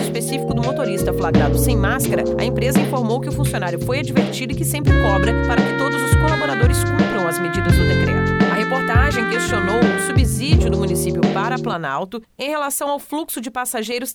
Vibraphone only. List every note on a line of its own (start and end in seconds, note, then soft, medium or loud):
0.28 0.48 A#4 medium
0.28 0.48 G5 medium
0.48 0.63 F5 medium
0.63 0.83 G4 medium
0.63 0.83 D#5 medium
0.82 0.98 F4 medium
0.82 0.97 C#5 medium
0.97 1.18 C#4 medium
0.97 1.17 A#4 medium
1.18 1.53 C#4 medium
1.18 1.52 A#4 medium